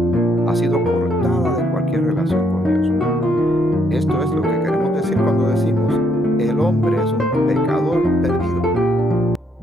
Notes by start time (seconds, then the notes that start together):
Already playing: F2 F3 A#3 D4 F4
0.13 A#2 F3 A#3 D4
0.38 D4
0.49 F3
0.73 A4
0.84 F2 A#4
1.10 A4
1.21 A#2 G4
1.45 C3 F#4
1.58 C#3 E3 B3 E4
1.93 D#3
2.17 E3
2.29 F#2 F#3 A#3 C#4 F#4
2.65 F#3 D#4
2.90 A#3
3.01 B2 D#3 A#3 D#4 F#4
3.23 F4
3.37 D#3
3.72 F#2
4.08 C#3 F#4
4.32 D#3
4.43 E3 A#3 D4 A4
4.68 G4
4.80 F#3
5.04 G3
5.15 A2 F3 C4 C#4 G4
5.41 C#4
5.52 F3
5.77 A4
5.88 D3 A3 C4 F4 A4
6.13 F4
6.24 A3
6.48 A4
6.60 A2
6.83 F4
6.96 A3 A4
7.20 C5
7.32 C3 D#3 A#3 D#4 A#4
7.56 A4
7.68 D3 G4
7.92 D#3 F4
8.03 F2 F3 C4 D#4
8.29 G4
8.39 F3 F4
8.64 A4
8.74 A#2 G4
8.98 D4
9.10 F3